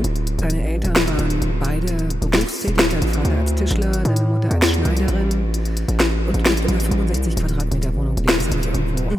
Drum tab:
HH |x--x--x--x--x--------x--x--x--x--x--x-----x-----|x--x--x--x--x-x-x-o--x--x--x--x--x--x-----x-----|x--x--x--x--x--------x--x--x--x--x--x-----x-----|x--x--x--x--x--------x--x--x--x--x--x-----x-----|
SD |------------------------o-----------------------|------------o-----------o-----------------------|------------------------o-----------------------|------------o-----------o-----------------------|

HH |x--x--x--x--x--------x--x--x--x--x--x-----x-----|
SD |------------------------o-----------------------|